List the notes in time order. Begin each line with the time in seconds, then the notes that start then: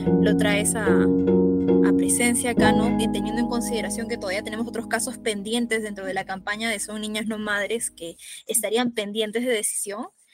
Already playing: F#1 F#2 F3 F#3 C#4 A#4 F#5
0.06 F3 F#3 C#4 A#4
0.86 F#3 C#4 F4 A#4
1.27 F#3 C#4 F4 A#4
1.67 F#3 C#4 F4 A#4
2.57 G#1 G#3 B3 D#4 B4
2.64 G#5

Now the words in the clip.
lo traes a, presencia acá, ¿no? Teniendo en consideración que todavía tenemos otros casos pendientes dentro de la campaña de Son Niñas No Madres que estarían pendientes de decisión.